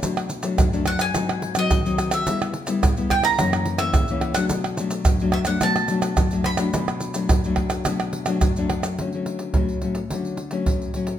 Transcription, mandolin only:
X:1
M:4/4
L:1/16
Q:1/4=107
K:Bm
V:1 name="Mandolin"
z6 f ^g4 ^d4 e- | e z4 z g ^a4 e4 f- | f z4 z e f a6 b2- | b12 z4 |
[K:D] z16 |]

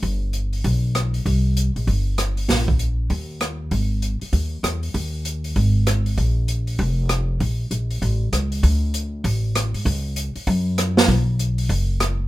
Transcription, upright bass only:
X:1
M:4/4
L:1/8
Q:"Swing" 1/4=195
K:Dphr
V:1 name="Upright bass" clef=bass
G,,,4 =B,,,4 | C,,3 B,,, G,,,4 | B,,,4 E,,4 | _A,,,3 z E,,2 =E,,2 |
E,,4 _A,,,4 | B,,,4 F,,,4 | B,,,2 B,,,2 A,,,2 ^C,,2 | D,,4 A,,,3 _A,, |
_D,,3 z _G,,4 | =B,,,4 ^F,,,4 |]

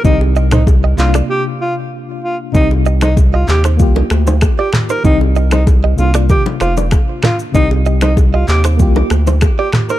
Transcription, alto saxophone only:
X:1
M:4/4
L:1/16
Q:1/4=96
K:Cm
V:1 name="Alto saxophone"
E z2 E z2 F z G z F z3 F z | E z2 E z F G z6 G z B | E z2 E z2 F z G z F z3 F z | E z2 E z F G z6 G z B |]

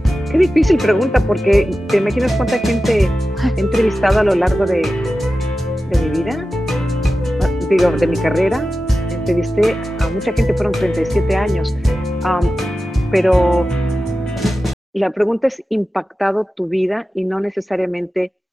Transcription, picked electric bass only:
X:1
M:4/4
L:1/16
Q:"Swing 16ths" 1/4=81
K:C
V:1 name="Picked electric bass" clef=bass
D,,3 F,, G,,2 A,,2 F,, F,, z D,, C,, z D,, D,, | C,,2 C,,6 E,,2 A,,,2 C,,2 E,,,2 | F,,,3 A,,, B,,,2 C,,4 A,,,2 A,,,2 F,,,2 | A,,,2 A,,,6 C,,2 A,,,2 C,,2 _D,,2 |
D,,3 F,, G,,2 A,,2 C,,2 C,,2 A,,,2 B,,,2 |]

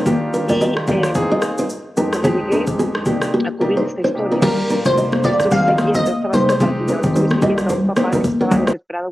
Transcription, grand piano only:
X:1
M:4/4
L:1/16
Q:"Swing 16ths" 1/4=110
K:Eb
V:1 name="Grand piano"
[E,B,DFG]3 [E,B,DFG]3 [E,B,DFG]2 [B,CEA]2 [B,CEA] z3 [F,,A,CEG]2 | [F,,A,CEG]3 [F,,A,CEG]3 [C,B,DEG]2 z2 [C,B,DEG] z3 [C,B,DEG]2 | [B,DFG]3 [B,DFG]3 [B,DFG]2 [B,CEA]2 [B,CEA] z3 [A,CEG]2 | [A,CEG]3 [A,CEG]3 [B,DEG]2 z2 [B,DEG] z3 [B,DEG]2 |]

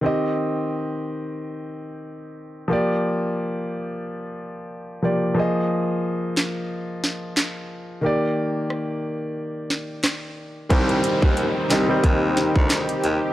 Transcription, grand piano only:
X:1
M:4/4
L:1/16
Q:"Swing 16ths" 1/4=90
K:Cm
V:1 name="Grand piano"
[E,CGe]16 | [F,B,Gd]12- [F,B,Gd]2 [F,B,Gd]2 | [F,B,Ae]16 | [E,B,Gd]16 |
[E,G,CGc]4 z2 [E,G,CGe] [E,G,CGc]4- [E,G,CGc] z4 |]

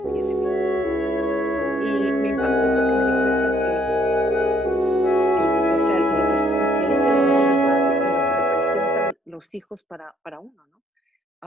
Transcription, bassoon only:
X:1
M:3/4
L:1/8
Q:1/4=80
K:C#m
V:1 name="Bassoon" clef=bass
C,,2 C,,2 C,,2 | ^B,,,2 B,,,2 B,,,2 | C,,2 C,,2 C,,2 | E,,2 E,,2 E,,2 |]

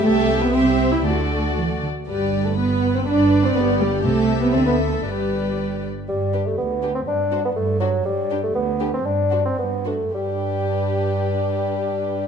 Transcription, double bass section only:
X:1
M:2/4
L:1/8
Q:1/4=119
K:G
V:1 name="Double bass section" clef=bass
C,,4 | D,,3 z | G,,,4 | G,,,2 G,,,2 |
C,,2 D,,2 | G,,,3 z | z4 | z4 |
z4 | z4 | z4 | z4 |]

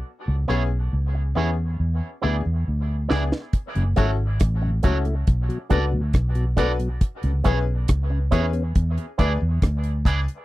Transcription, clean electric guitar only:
X:1
M:4/4
L:1/8
Q:1/4=69
K:F#m
V:1 name="Clean electric guitar"
z [B,EGc] z [B,EGc] z [B,EGd] z [B,EGd] | z [A,EFc] z [A,EFc] z [DFAd] z [DFAd] | z [B,EGc] z [B,EGc] z [B,EGd] z [B,EGd] |]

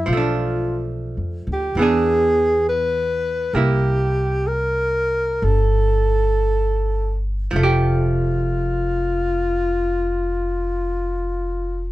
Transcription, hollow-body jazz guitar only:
X:1
M:4/4
L:1/8
Q:"Swing" 1/4=61
K:F
V:1 name="Hollow-body jazz guitar"
[F,A,D]4 [E,=B,D^G]4 | [B,E]8 | [F,A,G]8 |]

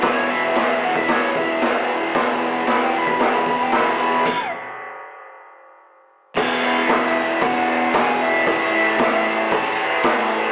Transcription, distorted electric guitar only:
X:1
M:4/4
L:1/8
Q:1/4=114
K:A
V:1 name="Distorted electric guitar" clef=bass
[E,,B,,E,] [B,,E,] [E,,B,,E,] [E,,B,,E,] [E,,B,,E,] [E,,B,,E,] [E,,B,,E,] [B,,E,] | [E,,B,,E,] [B,,E,] [E,,B,,E,] [E,,B,,E,] [E,,B,,E,] [E,,B,,E,] [E,,B,,E,] [B,,E,] | z8 | [E,,B,,E,] [B,,E,] [E,,B,,E,] [B,,E,] [E,,B,,E,]2 [E,,B,,E,] [B,,E,] |
[A,,E,A,] [E,A,] [A,,E,A,] [E,A,] [A,,E,A,]2 [A,,E,A,] [E,A,] |]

